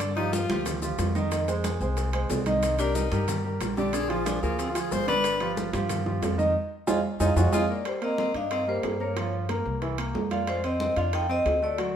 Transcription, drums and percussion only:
0.00 high bongo medium
0.00 high timbale medium
0.00 maracas medium
0.17 high conga soft
0.17 high timbale medium
0.33 high bongo medium
0.33 high conga loud
0.33 maracas medium
0.49 high bongo soft
0.49 high conga loud
0.49 high timbale medium
0.49 maracas soft
0.66 high bongo medium
0.66 high conga soft
0.66 low conga medium
0.66 high timbale medium
0.66 maracas medium
0.82 high bongo soft
0.82 high conga soft
0.82 low conga medium
0.82 maracas medium
0.99 high bongo medium
0.99 low bongo medium
0.99 high conga medium
0.99 high timbale medium
0.99 maracas medium
1.15 high bongo soft
1.15 high conga medium
1.15 maracas soft
1.31 high bongo medium
1.31 high conga soft
1.31 high timbale medium
1.31 maracas medium
1.48 high bongo soft
1.48 high conga soft
1.48 high timbale medium
1.48 maracas medium
1.64 high bongo medium
1.64 high conga loud
1.64 high timbale medium
1.64 maracas medium
1.81 high bongo soft
1.81 high conga soft
1.81 maracas soft
1.97 high bongo medium
1.97 high conga soft
1.97 high timbale medium
1.97 maracas medium
2.13 high conga soft
2.13 high timbale medium
2.30 high bongo medium
2.30 low bongo medium
2.30 high conga medium
2.30 low timbale medium
2.30 maracas medium
2.46 high bongo soft
2.46 high conga medium
2.46 high timbale medium
2.46 maracas soft
2.63 high bongo medium
2.63 high conga soft
2.63 high timbale medium
2.63 maracas medium
2.79 high timbale medium
2.79 maracas medium
2.95 high bongo medium
2.95 high conga medium
2.95 maracas medium
3.12 high bongo soft
3.12 high conga medium
3.12 high timbale medium
3.12 maracas soft
3.28 high bongo medium
3.28 high conga soft
3.28 low conga loud
3.28 high timbale medium
3.28 maracas medium
3.45 high bongo soft
3.45 high conga soft
3.61 high bongo medium
3.61 low bongo medium
3.61 high conga medium
3.61 high timbale medium
3.61 maracas medium
3.77 high bongo soft
3.77 high conga medium
3.77 maracas soft
3.93 high bongo medium
3.93 high timbale medium
3.93 maracas medium
4.10 high bongo soft
4.10 high conga soft
4.10 high timbale medium
4.26 high bongo medium
4.26 high conga loud
4.26 high timbale medium
4.26 maracas medium
4.43 high bongo soft
4.43 high conga soft
4.43 maracas soft
4.59 high bongo medium
4.59 high conga soft
4.59 high timbale medium
4.59 maracas medium
4.75 high conga soft
4.75 high timbale medium
4.75 maracas medium
4.92 high bongo medium
4.92 low bongo medium
4.92 high conga medium
4.92 maracas medium
5.08 high bongo soft
5.08 high conga medium
5.08 high timbale medium
5.08 maracas soft
5.24 high bongo medium
5.24 high conga soft
5.24 high timbale medium
5.24 maracas medium
5.40 high conga soft
5.40 high timbale medium
5.57 high bongo medium
5.57 high conga loud
5.57 maracas medium
5.73 high bongo soft
5.73 high conga medium
5.73 high timbale medium
5.73 maracas soft
5.89 high bongo medium
5.89 high conga soft
5.89 low conga medium
5.89 high timbale medium
5.89 maracas medium
6.06 high bongo soft
6.06 high conga soft
6.06 low conga medium
6.23 high bongo medium
6.23 low bongo medium
6.23 high conga loud
6.23 high timbale medium
6.23 low timbale medium
6.23 maracas medium
6.39 high bongo soft
6.39 high conga medium
6.39 maracas soft
6.88 low bongo loud
6.88 high conga loud
6.88 high timbale loud
6.88 maracas medium
7.20 low bongo medium
7.20 high conga loud
7.20 high timbale medium
7.20 maracas loud
7.37 low bongo loud
7.37 high conga loud
7.37 high timbale loud
7.37 maracas loud
7.53 low bongo loud
7.53 high conga medium
7.53 high timbale medium
7.53 maracas loud
7.85 high bongo medium
7.85 high conga soft
7.85 high timbale medium
8.02 high bongo soft
8.02 high conga soft
8.02 high timbale medium
8.18 high bongo medium
8.18 high conga loud
8.34 high bongo soft
8.34 high conga soft
8.34 high timbale medium
8.51 high bongo medium
8.51 high conga soft
8.51 high timbale medium
8.68 high bongo soft
8.68 high conga soft
8.83 high bongo soft
8.83 low bongo medium
8.83 high conga soft
8.83 high timbale medium
8.83 low timbale medium
9.00 high conga soft
9.17 high bongo medium
9.17 high conga soft
9.17 high timbale medium
9.33 high bongo soft
9.33 high conga soft
9.49 high bongo medium
9.49 high conga medium
9.49 high timbale medium
9.66 high bongo soft
9.66 high conga soft
9.82 high bongo medium
9.82 high conga soft
9.82 high timbale medium
9.98 high bongo soft
9.98 high conga soft
9.98 high timbale medium
10.15 high bongo soft
10.15 low bongo medium
10.15 high conga medium
10.15 low timbale medium
10.31 high conga medium
10.31 high timbale medium
10.47 high bongo medium
10.47 high conga soft
10.47 high timbale medium
10.64 high bongo soft
10.64 high conga soft
10.64 high timbale medium
10.80 high bongo medium
10.80 high conga loud
10.96 high bongo soft
10.96 high conga soft
10.96 high timbale medium
11.13 high bongo medium
11.13 high conga soft
11.13 high timbale medium
11.29 high bongo soft
11.29 high conga soft
11.46 high bongo soft
11.46 low bongo medium
11.46 high conga soft
11.46 high timbale medium
11.46 low timbale medium
11.62 high conga soft
11.78 high bongo medium
11.78 high conga soft
11.78 high timbale medium

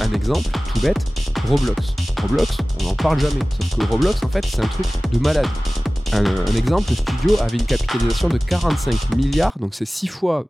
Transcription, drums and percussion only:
0.04 closed hi-hat medium
0.14 kick loud
0.14 closed hi-hat medium
0.24 closed hi-hat medium
0.35 open hi-hat loud
0.45 closed hi-hat medium
0.55 kick loud
0.55 clap loud
0.55 closed hi-hat medium
0.65 closed hi-hat medium
0.75 open hi-hat loud
0.86 closed hi-hat medium
0.96 kick loud
0.96 closed hi-hat medium
1.06 closed hi-hat medium
1.16 open hi-hat loud
1.26 closed hi-hat medium
1.37 kick loud
1.37 clap loud
1.37 closed hi-hat medium
1.47 closed hi-hat medium
1.57 open hi-hat loud
1.67 closed hi-hat medium
1.77 kick loud
1.77 closed hi-hat medium
1.88 closed hi-hat medium
1.98 open hi-hat loud
2.08 closed hi-hat medium
2.18 kick loud
2.18 clap loud
2.18 closed hi-hat medium
2.28 closed hi-hat medium
2.39 open hi-hat loud
2.49 closed hi-hat medium
2.59 kick loud
2.59 closed hi-hat medium
2.69 closed hi-hat medium
2.79 open hi-hat loud
2.90 closed hi-hat medium
3.00 kick loud
3.00 clap loud
3.00 closed hi-hat medium
3.10 closed hi-hat medium
3.20 open hi-hat loud
3.31 closed hi-hat medium
3.41 kick loud
3.41 closed hi-hat medium
3.51 closed hi-hat medium
3.61 open hi-hat loud
3.71 closed hi-hat medium
3.82 kick loud
3.82 clap loud
3.82 closed hi-hat medium
3.92 closed hi-hat medium
4.02 open hi-hat loud
4.12 closed hi-hat medium
4.22 kick loud
4.22 closed hi-hat medium
4.33 closed hi-hat medium
4.43 open hi-hat loud
4.53 closed hi-hat medium
4.63 kick loud
4.63 clap loud
4.63 closed hi-hat medium
4.73 closed hi-hat medium
4.84 open hi-hat loud
4.94 closed hi-hat medium
5.04 kick loud
5.04 closed hi-hat medium
5.14 closed hi-hat medium
5.24 open hi-hat loud
5.35 closed hi-hat medium
5.45 kick loud
5.45 clap loud
5.45 closed hi-hat medium
5.55 closed hi-hat medium
5.65 open hi-hat loud
5.75 closed hi-hat medium
5.86 kick loud
5.86 closed hi-hat medium
5.96 closed hi-hat medium
6.06 open hi-hat loud
6.16 closed hi-hat medium
6.26 kick loud
6.26 clap loud
6.26 closed hi-hat medium
6.37 closed hi-hat medium
6.47 open hi-hat loud
6.57 closed hi-hat medium
6.67 kick loud
6.67 closed hi-hat medium
6.77 open hi-hat medium
6.88 open hi-hat loud
6.98 closed hi-hat medium
7.08 kick loud
7.08 clap loud
7.08 closed hi-hat medium
7.18 closed hi-hat medium
7.28 open hi-hat loud
7.39 closed hi-hat medium
7.49 closed hi-hat medium
7.59 closed hi-hat medium
7.69 open hi-hat loud
7.80 closed hi-hat medium
7.90 clap loud
7.90 closed hi-hat medium
8.00 closed hi-hat medium
8.10 open hi-hat loud
8.20 closed hi-hat medium
8.31 kick loud
8.31 closed hi-hat medium
8.41 closed hi-hat medium
8.51 open hi-hat loud
8.61 closed hi-hat medium
8.71 kick loud
8.71 clap loud
8.71 closed hi-hat medium
8.82 closed hi-hat medium
8.92 open hi-hat loud
9.02 closed hi-hat medium
9.12 kick loud
9.12 closed hi-hat medium
9.22 closed hi-hat medium
9.33 open hi-hat loud
9.43 closed hi-hat medium

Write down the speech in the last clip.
Un exemple, tout bête, Roblox. Roblox, on n'en parle jamais. Sauf que Roblox, en fait, c'est un truc de malade. Un, un exemple, le studio avait une capitalisation de 45 milliards, donc c'est six fois